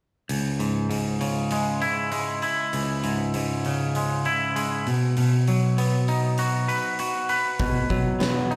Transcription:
0.29 C#2, open hi-hat
0.59 G#2, open hi-hat
0.90 G#2, open hi-hat
1.21 C#3, open hi-hat
1.51 G#3, open hi-hat
1.82 E4, open hi-hat
2.12 G#3, open hi-hat
2.42 E4, open hi-hat
2.73 C#2, open hi-hat
3.04 G#2, open hi-hat
3.34 G#2, open hi-hat
3.65 C#3, open hi-hat
3.95 G#3, open hi-hat
4.25 E4, open hi-hat
4.56 G#3, open hi-hat
4.87 B2, open hi-hat
5.17 B2, open hi-hat
5.48 F#3, open hi-hat
5.78 B3, open hi-hat
6.08 D#4, open hi-hat
6.38 F#4, open hi-hat
6.68 B4, open hi-hat
6.99 F#4, open hi-hat
7.29 B4, open hi-hat
7.59 B2, kick, open hi-hat
7.90 F#3, kick, open hi-hat
8.20 B3, snare, open hi-hat
8.51 D#4, open hi-hat

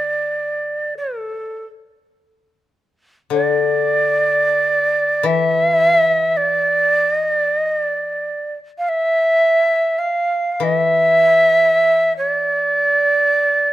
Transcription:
Already playing: D3 D5
0.98 A4
3.30 D3 D5
5.23 E3 E5
6.37 D5
7.14 D#5
7.35 D5
7.58 D#5
7.79 D5
8.78 F5
8.89 E5
9.99 F5
10.52 F5
10.60 E3 E5
12.17 D5

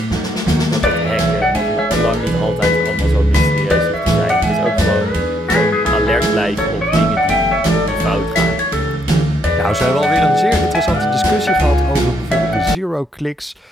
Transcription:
0.10 F#2 B2 F#3 A3 D#4 F#4, snare
0.23 snare
0.35 snare
0.46 D#2 B2 F#3 A3 D#4 F#4, snare, hi-hat pedal
0.59 snare
0.71 snare
0.83 E2 E3 B3 D4 G#4 B4 D5, kick, crash
1.06 C#5 E5
1.19 B1 E3 B3 D4 G#4, snare, hi-hat pedal, ride
1.42 D5 F#5
1.54 G#1 E3 B3 D4 G#4 E5 G#5, ride
1.79 C#5 E5
1.90 A1 E3 B3 D4 G#4 B4 D5, snare, hi-hat pedal, ride
2.13 G#4 B4, ride
2.26 B1 E3 B3 D4 G#4, ride
2.62 E2 E3 B3 D4 G#4 B4, snare, hi-hat pedal, ride
2.85 ride
2.98 C#2 E3 B3 D4 G#4, ride
3.33 D2 E3 B3 D4 G#4 B4, snare, hi-hat pedal, ride
3.57 ride
3.70 E2 E3 B3 D4 G#4 B4 D5, ride
3.93 C#5 E5, muted upright bass stroke
4.06 A2 E3 B3 D4 G#4, snare, hi-hat pedal, ride
4.29 D5 F#5, ride
4.42 G#2 E3 B3 D4 G#4 E5 G#5, ride
4.66 C#5 E5
4.78 F#2 E3 B3 D4 G#4 B4 D5, snare, hi-hat pedal, ride
5.01 G#4 B4
5.14 E2 E3 B3 D4 G#4, ride
5.49 G#2 E3 B3 D4 G#4 B4, snare, hi-hat pedal, ride
5.72 G#4 B4
5.85 B1 E3 B3 D4 E4 G#4, ride
6.07 E4 G#4
6.20 G#1 E3 B3 D4 E4 G#4, snare, hi-hat pedal, ride
6.57 A1 C#3 E3 A3 C#4 G4 A4 C#5, ride
6.81 C#5 E5
6.92 F#1 C#3 E3 A3 C#4 G4, snare, hi-hat pedal, ride
7.15 D5 F#5, muted upright bass stroke
7.28 G1 C#3 E3 A3 C#4 G4 E5 G5, ride
7.51 C#5 E5
7.63 G#1 C#3 E3 A3 C#4 G4 A4 D5, snare, hi-hat pedal, ride
7.87 A4 C#5, ride
7.99 A1 C#3 E3 A3 C#4 G4, ride
8.36 B1 C#3 E3 A3 C#4 G4 E5, snare, hi-hat pedal, ride
8.59 C#5, muted upright bass stroke, ride
8.72 C#2 C#3 E3 A3 C#4 G4 A4, ride
9.08 D2 C#3 E3 A3 C#4 G4, snare, hi-hat pedal, ride
9.43 E2 E3 B3 D4 G#4 B4 D5, ride
9.67 C#5 E5
9.79 F#2 E3 B3 D4 G#4, snare, hi-hat pedal, ride
10.03 D5 F#5, ride
10.16 G#2 E3 B3 D4 G#4, ride
10.52 E2 E3 B3 D4 G#4, snare, hi-hat pedal, ride
10.75 E5 G#5, muted upright bass stroke, ride
10.88 G#2 D3 F#3 B3 F#4 G#4 D5 F#5, ride
11.23 F#2 D3 F#3 B3 F#4 G#4, snare, hi-hat pedal, ride
11.47 D5 F#5
11.58 C#2 C#3 G#3 B3 F4 G#4 F5 G#5, ride
11.94 B1 C#3 G#3 B3 F4 G#4, snare, hi-hat pedal, ride
12.31 A1 C#3 E3 A3 C#4 F#4 C#5 E5, ride
12.53 D5 F#5
12.66 G#1 C#3 E3 A3 C#4 F#4, snare, hi-hat pedal, ride

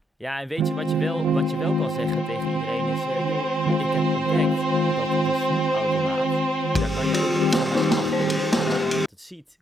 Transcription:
0.58 D#3 G#3 C4 F4 C5
1.17 D#3 G#3
1.22 C4 F4
3.66 D#3 G#3 C4 F4
4.26 D#3 G#3
4.31 C4 F4
6.74 D#3 G3 C4 G4, kick, ride
7.14 F4, ride
7.33 D#3 G3
7.38 C4 G4
7.52 snare, ride
7.75 D#4, snare
7.91 snare, ride
8.13 C5
8.30 ride
8.53 snare, ride
8.67 G4, snare
8.91 ride

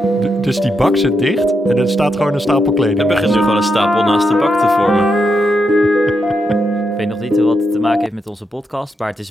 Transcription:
Already playing: F5
0.03 G3 B4
0.57 D5
0.84 D4 G4
1.12 G#4
1.38 D#5
1.65 G3 B4
2.19 D5
2.45 D4 G4
2.72 G#4
2.99 D#5
3.25 G#3 D#4 C5
3.80 F4 F5
4.07 D#4 G#4
4.33 F4 B4
4.61 F5
4.87 G#3 G4 C5
5.13 G#4
5.68 D#4 G#4
5.95 B4
6.23 F5
6.49 G#3 C5
7.31 D#4 G#4
7.84 F5

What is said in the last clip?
D- dus die bak zit dicht en er staat gewoon een stapel kleding Er begint naast. nu gewoon een stapel naast de bak te vormen. Ik weet nog niet wat het te maken heeft met onze podcast, maar het is